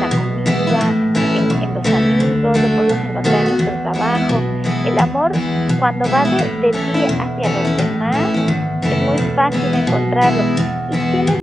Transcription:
Already playing: G#3 B3 E4
0.11 B1 B2
0.46 E3 G#3 B3 E4
0.67 B3 E4
0.81 A1 A2
1.15 A1 E3 A3 C#4 E4
1.36 C#4 E4
1.50 B1 E2
1.84 C#2 E3 A3 C#4 E4
2.20 D2 D3
2.54 D3 A3 D4 F#4
2.89 B1 B2
3.24 D#3 A3 B3 F#4
3.46 B3 F#4
3.59 E2
3.94 E3 G#3 B3 E4
4.15 B3 E4
4.29 B1 B2
4.64 E3 G#3 B3 E4
4.99 E2
5.33 E3 G#3 B3 E4
5.69 B1 B2
6.04 E3 G#3 B3 E4
6.25 B3 E4
6.39 A1 A2
6.73 E3 A3 C#4 E4
6.94 C#4 E4
7.08 E1 E2
7.43 E3 A3 C#4 E4
7.65 C#4 E4
7.78 A1 A2
8.12 A1 E3 A3 C#4 E4
8.34 C#4 E4
8.48 G#1 E2
8.82 F#1 E3 A3 C#4 E4
9.18 E1 E2
9.52 E3 G#3 B3 E4
9.73 B3 E4
9.87 B1 B2
10.21 E3 G#3 B3 E4
10.57 E1 E2
10.92 E3 G#3 B3 E4
11.27 G#1 B2

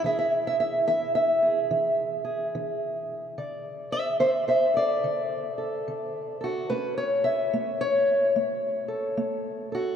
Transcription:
0.04 E3 E4 G#4 E5
0.19 E5
0.47 E5
0.60 E5
0.88 E3 E5
1.15 E5
1.42 G#4
1.71 E3
2.25 G#4
2.55 E3
3.38 D3 D5
3.92 C5 E5
4.20 D3 C5 E5
4.48 C5 E5
4.74 A4 D5
5.04 D3
5.58 A4
5.88 D3
6.41 F#4 A4
6.70 A3 C#4 B4
6.98 C#5
7.24 E5
7.53 A3
7.81 C#5
8.36 A3
8.88 A4
9.17 A3
9.72 F#4 A4

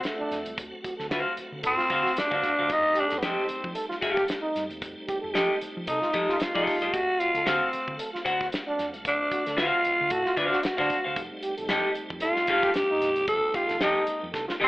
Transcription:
Already playing: F#3 A3 C4 F4
0.03 A3, snare, closed hi-hat
0.18 D4
0.31 F2, snare, closed hi-hat
0.46 C2, closed hi-hat
0.58 D2 F#4, kick, closed hi-hat
0.83 F#4, kick, closed hi-hat
0.97 D2 A4, snare
1.09 D3 F#4 C5 F5, snare, closed hi-hat
1.37 muted fingered electric bass stroke, closed hi-hat
1.52 D3
1.62 A2 C4 A4, kick, closed hi-hat
1.77 F4, snare
1.90 D3 F#4 C5 F5, kick, closed hi-hat
2.03 F#4, snare
2.17 D4, snare, closed hi-hat
2.30 D3 D4 F#4 C5 F5, kick, snare
2.44 kick, snare, closed hi-hat
2.59 D2 F#4 C5 F5
2.69 F2 G3 D#4, kick, closed hi-hat
2.95 G4, closed hi-hat
2.99 D4
3.10 F2 A4, snare, closed hi-hat
3.18 B3 G4
3.23 F3 C4 G4 A4 D#5, snare, closed hi-hat
3.49 muted fingered electric bass stroke, closed hi-hat
3.64 F3, kick
3.75 A4, closed hi-hat
3.89 F4, snare
4.01 F2 G4 A4 F5, kick, closed hi-hat
4.14 G4, kick, snare
4.28 snare, closed hi-hat
4.41 D#4
4.56 G2, snare, closed hi-hat
4.70 D#2, closed hi-hat
4.82 F2, kick, closed hi-hat
5.07 G4, kick, closed hi-hat
5.21 F2 A4
5.33 F3 G4 A4 D#5, snare, closed hi-hat
5.61 muted fingered electric bass stroke, closed hi-hat
5.77 F3
5.86 C3 D#4 A4, kick, closed hi-hat
6.02 F4, snare
6.13 F3 G4 A4 D#5, kick, closed hi-hat
6.29 F4, snare
6.40 F4, snare, closed hi-hat
6.54 F3 D#4 G4 A4 D#5, kick, snare
6.67 kick, snare, open hi-hat
6.82 C2 G4 A4 D#5, closed hi-hat
6.93 D2 F#3 C4 F#4 F5, kick, closed hi-hat
7.19 F4 F#4, closed hi-hat
7.33 D2 A4, closed hi-hat
7.45 D3 C4 F#4 C5 F5, snare, closed hi-hat
7.73 muted fingered electric bass stroke, closed hi-hat
7.88 D3, kick
7.98 A4, closed hi-hat
8.13 F4, snare
8.25 D2 F#4 C5 F#5, kick, closed hi-hat
8.40 F#4, kick, snare
8.52 snare, closed hi-hat
8.67 D4
8.79 F2, snare, closed hi-hat
8.93 C2, closed hi-hat
9.05 D2 D4, kick, closed hi-hat
9.31 F#4, kick, closed hi-hat
9.46 D2 A4, snare, closed hi-hat
9.57 D3 F4 F#4 C5 F5, snare, closed hi-hat
9.84 muted fingered electric bass stroke, closed hi-hat
10.01 D3
10.10 A2 F#4 A4, kick, closed hi-hat
10.26 F4, snare
10.36 D3 D4 F#4 C5 F5, kick, closed hi-hat
10.52 F#4, snare
10.63 F#4, snare, closed hi-hat
10.77 D3 D4 F#4 C5 F5, kick, snare
10.90 kick, snare, closed hi-hat
11.04 D2 F#4 C5 F5
11.16 F1 G3 A3 D#4, kick, closed hi-hat
11.42 G4, closed hi-hat
11.57 F1 A4, closed hi-hat
11.68 F2 G4 A4 D#5, snare, closed hi-hat
11.95 muted fingered electric bass stroke, closed hi-hat
12.10 F2, kick
12.20 F4 A4, closed hi-hat
12.36 F4, snare
12.47 G1 G4 A4 F5, kick, closed hi-hat
12.63 G4, kick, snare
12.74 G4, snare, closed hi-hat
12.90 D#4
13.02 A1, snare, closed hi-hat
13.16 G1, closed hi-hat
13.28 F1 B3 A4, kick, closed hi-hat
13.54 F4 G4, kick, closed hi-hat
13.68 F1 A4, snare, closed hi-hat
13.80 F2 D#4 G4 A4 D#5, snare, closed hi-hat
14.07 muted fingered electric bass stroke, closed hi-hat
14.23 F2
14.33 C2 A4, kick, snare
14.48 F4, snare
14.60 D#2 C4 G4 A4 D#5

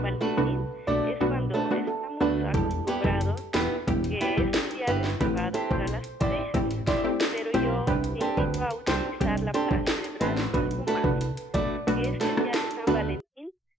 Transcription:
Already playing: B1 A3 B3 D4 F#4
0.20 A3 D4 F#4 A4 B4
0.37 C2 A3 B3 D4 F#4 B4
0.87 B1 A3 D4 F#4 B4 D5
1.21 B1 A3 B3 D4 F#4 B4
1.54 A3 D4 F#4 A4 B4
1.70 A3 B3 D4 F#4, muted nylon-string guitar stroke
1.87 A4
2.21 D2 A3 B3 D4 F#4 B4
2.54 E1 G3 B3 E4 G4 A4, kick, closed hi-hat
2.71 closed hi-hat
2.87 B3 E4 G4 B4, closed hi-hat
3.04 F#1 G3 B3 E4 G4 A4, kick
3.21 closed hi-hat
3.37 closed hi-hat
3.54 E1 B3 E4 G4 B4, snare, closed hi-hat
3.87 E1 G3 B3 E4 G4, kick, closed hi-hat
4.04 closed hi-hat
4.21 B3 E4 G4 B4, closed hi-hat
4.37 G3 B3 E4 G4, muted nylon-string guitar stroke, kick
4.54 snare, closed hi-hat
4.71 closed hi-hat
4.87 G1 B3 E4 G4 B4, closed hi-hat
5.04 snare
5.21 A1 A3 C4 E4 G4 B4, kick, closed hi-hat
5.37 closed hi-hat
5.54 C4 E4 G4 A4 C5, closed hi-hat
5.71 B1 A3 C4 E4 G4 C5, kick
5.87 closed hi-hat
6.04 closed hi-hat
6.20 A1 C4 E4 G4 C5 D5, kick, closed hi-hat
6.54 A1 A3 C4 E4 G4, kick, closed hi-hat
6.71 closed hi-hat
6.87 C4 E4 G4 C5 D5, kick, snare, closed hi-hat
7.04 A3 C4 E4 G4, muted nylon-string guitar stroke
7.21 snare, closed hi-hat
7.38 closed hi-hat
7.54 B1 A3 C4 E4 G4 C5, closed hi-hat
7.87 C2 G3 C4 D4 G4 B4, kick, closed hi-hat
8.04 closed hi-hat
8.20 C4 D4 G4 A4 C5, closed hi-hat
8.37 D2 G3 C4 D4 G4 B4, kick
8.54 closed hi-hat
8.71 closed hi-hat
8.87 C2 C4 D4 G4 C5, snare, closed hi-hat
9.20 C2 G3 C4 D4 G4, kick, closed hi-hat
9.37 closed hi-hat
9.54 C4 D4 G4 A4 C5, closed hi-hat
9.70 G3 C4 D4 G4, muted nylon-string guitar stroke, kick
9.87 snare, closed hi-hat
10.04 closed hi-hat
10.20 A1 C4 D4 G4 B4 C5, closed hi-hat
10.37 snare
10.54 B1 A3 B3 D4 F#4 B4, kick, closed hi-hat
10.71 closed hi-hat
10.87 A3 D4 F#4 A4 B4, closed hi-hat
11.04 C2 A3 B3 D4 F#4 B4, kick
11.21 closed hi-hat
11.37 closed hi-hat
11.54 B1 A3 D4 F#4 B4 D5, kick, closed hi-hat
11.87 B1 A3 B3 D4 F#4 B4, closed hi-hat
12.04 closed hi-hat
12.20 A3 D4 F#4 A4 B4, snare, closed hi-hat
12.37 A3 B3 D4 F#4, muted nylon-string guitar stroke, cross-stick
12.54 A4, snare, closed hi-hat
12.71 closed hi-hat
12.87 D2 A3 B3 D4 F#4 B4, closed hi-hat

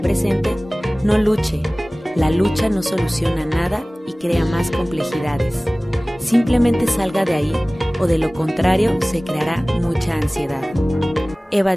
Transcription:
0.02 G#1 F#3 C4 F4, kick, shaker
0.07 A#4
0.18 shaker
0.31 F#4 A#4, high conga
0.44 G#4 C5, finger snap, kick, cross-stick, shaker
0.57 shaker
0.72 C5 D#5, high conga, shaker
0.84 C2 F#4 A#4, finger snap, cross-stick, low conga, shaker
0.99 high conga, shaker
1.11 G#4 C5, kick, shaker
1.25 high conga, shaker
1.38 D#2 F#4 A#4, kick, shaker
1.52 shaker
1.64 finger snap, kick, cross-stick, low conga, shaker
1.79 F4 G#4, shaker
1.92 high conga, low conga, shaker
2.06 D#4 F#4, shaker
2.16 F#1 F#3 C#4 D#4, kick, shaker
2.21 A#4
2.32 shaker
2.45 F#4 A#4, high conga, shaker
2.59 G#4 C5, finger snap, kick, cross-stick, shaker
2.72 shaker
2.86 A#4 C#5, high conga, shaker
2.98 A#1 F#4 A#4, finger snap, cross-stick, low conga, shaker
3.13 high conga, shaker
3.25 F#4 C5, kick, shaker
3.40 high conga, shaker
3.52 C#2 F#4 A#4, finger snap, kick, cross-stick
3.66 finger snap, cross-stick, shaker
4.30 G#1 C3 F#3 A#3 C4 F4, kick, crash, shaker
4.35 G#4
4.42 A#4
4.46 shaker
4.59 F#4 A#4, high conga
4.73 G#4 C5, finger snap, kick, cross-stick, shaker
4.86 shaker
5.00 C5 D#5, shaker
5.12 F#4 A#4, finger snap, cross-stick, low conga, shaker
5.27 A#1, high conga, shaker
5.40 G#4 C5, kick, shaker
5.54 high conga, shaker
5.67 G#1 F#4 A#4, kick, shaker
5.81 shaker
5.93 finger snap, kick, cross-stick, low conga, shaker
6.07 F4 G#4, shaker
6.20 high conga, low conga, shaker
6.34 D#4 F#4, shaker
6.45 F#1 D#3 F#3 C#4 D#4 F#4, kick, shaker
6.50 A#4
6.61 shaker
6.74 F#4 A#4, high conga
6.87 G#4 C5, finger snap, kick, cross-stick, shaker
7.00 shaker
7.14 A#4 C#5, shaker
7.26 F#4 A#4, finger snap, cross-stick, low conga, shaker
7.41 G#1, high conga, shaker
7.54 F#4 C5, kick, shaker
7.68 high conga, shaker
7.80 F#1 F#4 A#4, finger snap, kick, cross-stick, shaker
7.94 finger snap, cross-stick, shaker
8.08 kick, low conga, shaker
8.22 F4 G#4, shaker
8.34 high conga, low conga, shaker
8.48 D#4 F#4, shaker
8.59 G#1 C3 F#3 C4 F4, kick, shaker
8.64 A#4
8.75 shaker
8.88 F#4 A#4, high conga
9.02 G#4 C5, finger snap, kick, cross-stick, shaker
9.14 shaker
9.29 C5 D#5, shaker
9.41 F#4 A#4, finger snap, cross-stick, low conga, shaker
9.56 A#1, high conga, shaker
9.68 G#4 C5, kick, shaker
9.82 high conga, shaker
9.95 G#1 F#4 A#4, kick, shaker
10.09 shaker
10.22 finger snap, kick, cross-stick, low conga, shaker
10.36 F4 G#4, shaker
10.49 high conga, low conga, shaker
10.63 D#4 F#4, shaker
10.73 F#1 D#3 F#3 C#4 D#4 F#4, kick, shaker
10.78 A#4
10.89 shaker
11.02 F#4 A#4, high conga, shaker
11.16 G#4 C5, finger snap, kick, cross-stick, shaker
11.29 shaker

